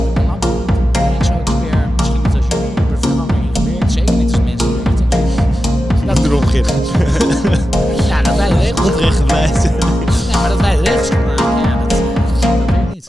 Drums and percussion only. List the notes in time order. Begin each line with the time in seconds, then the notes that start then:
0.16 kick
0.42 closed hi-hat
0.69 kick
0.95 closed hi-hat
1.21 kick
1.47 closed hi-hat
1.73 kick
1.99 closed hi-hat
2.25 kick
2.51 closed hi-hat
2.77 kick
3.03 closed hi-hat
3.29 kick
3.55 closed hi-hat
3.82 kick
4.08 closed hi-hat
4.34 kick
4.60 closed hi-hat
4.86 kick
5.12 closed hi-hat
5.38 kick
5.64 closed hi-hat
5.90 kick
6.16 closed hi-hat
6.42 kick
6.69 closed hi-hat
6.95 kick
7.21 closed hi-hat
7.47 kick
7.73 closed hi-hat
7.99 kick
8.25 closed hi-hat
8.51 kick
8.77 closed hi-hat
9.03 kick
9.29 closed hi-hat
9.56 kick
9.82 closed hi-hat
10.08 kick
10.34 closed hi-hat
10.60 kick
10.86 closed hi-hat
11.12 kick
11.38 closed hi-hat
11.64 kick
11.90 closed hi-hat
12.16 kick
12.42 closed hi-hat
12.69 kick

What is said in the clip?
Maar ik ben lang niet, niet eens zo expert. Misschien niet als jullie. Jullie hebben er veel langer in gewerkt. Zeker niet als mensen die er echt in zitten. We moeten erop beginnen. Ja, dat wij de regels gaan Onterecht gevleid. Ja, maar dat wij de regels gaan maken. Ja, dat, eh, dat werkt niet.